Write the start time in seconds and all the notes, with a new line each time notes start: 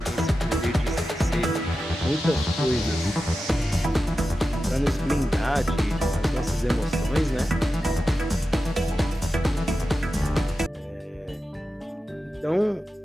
Already playing: riser
0.06 E2, snare, open hi-hat, shaker
0.18 E2 E3 B3 E4, snare, closed hi-hat, shaker
0.29 kick, snare, closed hi-hat, shaker
0.41 E3, snare, closed hi-hat, shaker
0.52 D2 E3 B3 E4, snare, open hi-hat, shaker
0.64 E2, snare, closed hi-hat, shaker
0.75 D3, kick, snare, closed hi-hat, shaker
0.86 E1 E3 B3 E4, snare, closed hi-hat, shaker
0.97 E2, snare, open hi-hat, shaker
1.09 snare, closed hi-hat, shaker
1.20 E2 E3 B3 E4, kick, snare, closed hi-hat, shaker
1.32 E3, snare, closed hi-hat, shaker
1.43 E2 E3 B3 E4, snare, open hi-hat, shaker
1.55 snare, closed hi-hat, shaker
1.66 E2
1.89 E2
2.01 E2
2.24 E3
2.35 D2
2.47 E2
2.58 D3
2.70 E1
2.81 E2
3.04 A2, high tom
3.16 E3, high tom
3.27 E2
3.39 mid tom
3.49 E2 E3 B3 E4, kick, snare, closed hi-hat, mid tom, crash, ride, sub drop, shaker
3.61 closed hi-hat, shaker
3.72 E1 E2, mid tom, open hi-hat, shaker
3.84 E1 E2 E3 B3 E4, closed hi-hat, shaker
3.95 kick, snare, closed hi-hat, mid tom, ride, shaker
4.07 E3, closed hi-hat, shaker
4.18 E1 D2 E3 B3 E4, mid tom, open hi-hat, shaker
4.30 E1 E2, closed hi-hat, shaker
4.41 D3, kick, snare, closed hi-hat, mid tom, ride, shaker
4.53 E1 E3 B3 E4, closed hi-hat, shaker
4.64 E1 E2, mid tom, open hi-hat, shaker
4.76 E1, closed hi-hat, shaker
4.87 E2 E3 B3 E4, kick, snare, closed hi-hat, mid tom, ride, shaker
4.99 E3, closed hi-hat, shaker
5.10 E1 E2 E3 B3 E4, mid tom, open hi-hat, shaker
5.22 E1, closed hi-hat, shaker
5.33 E2 E3 B3 E4, kick, snare, closed hi-hat, mid tom, ride, shaker
5.45 closed hi-hat, shaker
5.55 E1 E2, mid tom, open hi-hat, shaker
5.68 E1 E2 E3 B3 E4, closed hi-hat, shaker
5.78 kick, snare, closed hi-hat, mid tom, ride, shaker
5.90 E3, closed hi-hat, shaker
6.01 E1 D2 E3 B3 E4, mid tom, open hi-hat, shaker
6.13 E1 E2, closed hi-hat, shaker
6.24 D3, kick, snare, closed hi-hat, mid tom, ride, shaker
6.36 E1 E3 B3 E4, closed hi-hat, shaker
6.47 E1 E2, mid tom, open hi-hat, shaker
6.59 E1, closed hi-hat, shaker
6.70 E2 E3 B3 E4, kick, snare, closed hi-hat, mid tom, ride, shaker
6.82 E3, closed hi-hat, shaker
6.93 E1 E2 E3 B3 E4, mid tom, open hi-hat, shaker
7.05 E1, closed hi-hat, shaker
7.16 E2 E3 B3 E4, kick, snare, closed hi-hat, mid tom, ride, shaker
7.28 closed hi-hat, shaker
7.39 E1 E2, mid tom, open hi-hat, shaker
7.51 E1 E2 E3 B3 E4, closed hi-hat, shaker
7.62 kick, snare, closed hi-hat, mid tom, ride, shaker
7.74 E3, closed hi-hat, shaker
7.85 E1 D2 E3 B3 E4, mid tom, open hi-hat, shaker
7.96 E1 E2, closed hi-hat, shaker
8.07 D3, kick, snare, closed hi-hat, mid tom, ride, shaker
8.19 E1 E3 B3 E4, closed hi-hat, shaker
8.30 E1 E2, mid tom, open hi-hat, shaker
8.42 E1, closed hi-hat, shaker
8.53 E2 E3 B3 E4, kick, snare, closed hi-hat, mid tom, ride, shaker
8.65 E3, closed hi-hat, shaker
8.76 E1 E2 E3 B3 E4, mid tom, open hi-hat, shaker
8.88 E1, closed hi-hat, shaker
8.99 E2 E3 B3 E4, kick, snare, closed hi-hat, mid tom, ride, shaker
9.11 closed hi-hat, shaker
9.22 E1 E2, mid tom, open hi-hat, shaker
9.34 E1 E2 E3 B3 E4, closed hi-hat, shaker
9.45 kick, snare, closed hi-hat, mid tom, ride, shaker
9.57 E3, closed hi-hat, shaker
9.68 E1 D2 E3 B3 E4, mid tom, open hi-hat, shaker
9.80 E1 E2, closed hi-hat, shaker
9.91 D3, kick, snare, closed hi-hat, mid tom, ride, shaker
10.03 E1 E3 B3 E4, closed hi-hat, shaker
10.14 E1 D2, mid tom, open hi-hat, shaker
10.26 E1, closed hi-hat, shaker
10.36 E2 E3 B3 E4, kick, snare, closed hi-hat, mid tom, ride, shaker
10.48 E2, closed hi-hat, shaker
10.59 E1 D2 E3 B3 E4, mid tom, open hi-hat, shaker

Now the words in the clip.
tem esse poder de esquecer muitas coisas para nos blindar de as nossas emoções, né? Então,